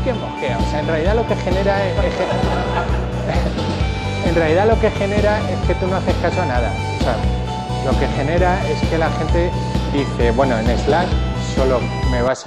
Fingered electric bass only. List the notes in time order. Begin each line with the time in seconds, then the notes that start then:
Already playing: B1
0.48 B1
0.59 B1
0.82 B1
1.05 B1
1.28 B1
1.51 B1
1.75 A1
1.97 B1
2.32 B1
2.43 B1
2.66 B1
2.89 B1
3.12 B1
3.34 B1
3.58 F#1
3.80 G1
4.03 G1
4.26 G1
4.49 G1
4.72 G1
4.95 G1
5.17 G1
5.41 G1
5.63 G1
5.86 G1
6.09 G1
6.32 G1
6.55 G1
6.78 G1
7.00 G1
7.24 B1
7.69 B1
7.92 B1
8.15 B1
8.38 B1
8.60 B1
8.83 B1
9.06 B1
9.29 B1
9.52 B1
9.75 B1
9.97 B1
10.20 B1
10.42 B1
10.66 B1
10.88 B1
11.12 B1
11.35 B1
11.57 B1
11.80 B1
12.03 B1